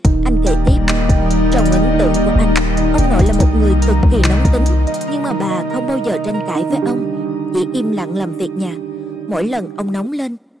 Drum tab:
HH |x-----x-----x--x--x--xxx|x-----x-----x--x--x--xxx|x-----x-----x--x--x--xxx|------------------------|
CP |------------x-----------|------------x-----------|------------x-----------|------------------------|
BD |o--------o-----o--------|---------------------o--|o--------o-----o--------|------------------------|

HH |------------------------|------------------------|
CP |------------------------|------------------------|
BD |------------------------|------------------------|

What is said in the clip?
anh kể tiếp. Trong ấn tượng của anh, ông nội là một người cực kỳ nóng tính, nhưng mà bà không bao giờ tranh cãi với ông, chỉ im lặng làm việc nhà. Mỗi lần ông nóng lên,